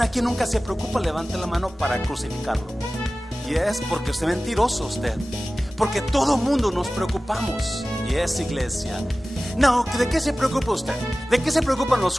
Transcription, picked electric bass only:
X:1
M:4/4
L:1/16
Q:"Swing 16ths" 1/4=119
K:F#dor
V:1 name="Picked electric bass" clef=bass
F,,,2 F,, z F,,,2 F,, F,, F,,, z F,, F,, F,,, z F,, F,, | B,,,2 B,, z B,,,2 B,, B,, B,,, z B,, B,, B,,, z B,, B,, | G,,,2 G,, z G,,,2 G,, G,, G,,, z G,, G,, G,,, z A,, A,, | A,,,2 A,, z A,,,2 A,, A,, A,,, z A,, A,, A,,,2 A,, A,, |
F,,,2 F,, z F,,,2 F,, F,, F,,, z F,, F,, F,,, z F,, F,, | B,,,2 B,, z B,,,2 B,, B,, B,,, z B,, B,, B,,, z B,, B,, |]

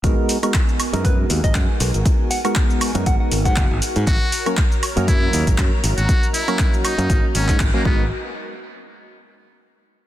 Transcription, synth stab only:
X:1
M:4/4
L:1/16
Q:"Swing 16ths" 1/4=119
K:G#m
V:1 name="Synth stab"
[G,B,DFA]3 [G,B,DFA] z3 [G,B,DFA]8- [G,B,DFA]- | [G,B,DFA]3 [G,B,DFA]4 [G,B,DFA]8- [G,B,DFA] | z3 [F,A,CFA] z3 [F,A,CFA]8- [F,A,CFA]- | [F,A,CFA]3 [F,A,CFA]4 [F,A,CFA]6 [F,A,CFA] [G,B,DFA]2 |
z16 |]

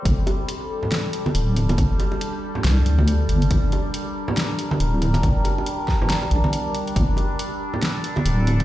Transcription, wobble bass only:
X:1
M:4/4
L:1/8
Q:"Swing 16ths" 1/4=139
K:Gm
V:1 name="Wobble bass" clef=bass
G,,, z4 z D,,,2 | G,,, z3 C,, D,,2 G,,, | G,,, z4 z D,,,2 | G,,, z4 B,,, z2 |
G,,, z4 z D,,,2 |]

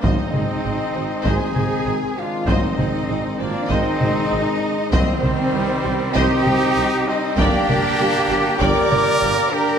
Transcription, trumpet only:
X:1
M:4/4
L:1/8
Q:1/4=98
K:Ablyd
V:1 name="Trumpet"
C4 E3 D | C3 B, C3 z | G,4 E3 C | D4 B3 G |]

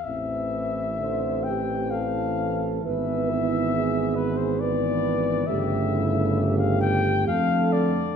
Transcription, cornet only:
X:1
M:3/4
L:1/16
Q:1/4=66
K:Am
V:1 name="Cornet"
e6 g2 f4 | e6 B c d4 | e4- e f g2 f2 d2 |]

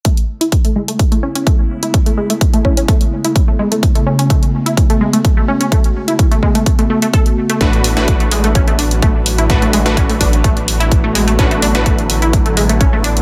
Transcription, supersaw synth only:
X:1
M:4/4
L:1/16
Q:1/4=127
K:A
V:1 name="Supersaw synth"
z16 | z16 | z16 | z16 |
[A,,A,DFB]3 [A,,A,DFB]12- [A,,A,DFB] | [A,,A,DFB]3 [A,,A,DFB]12- [A,,A,DFB] | [A,,A,DFB]3 [A,,A,DFB]12- [A,,A,DFB] |]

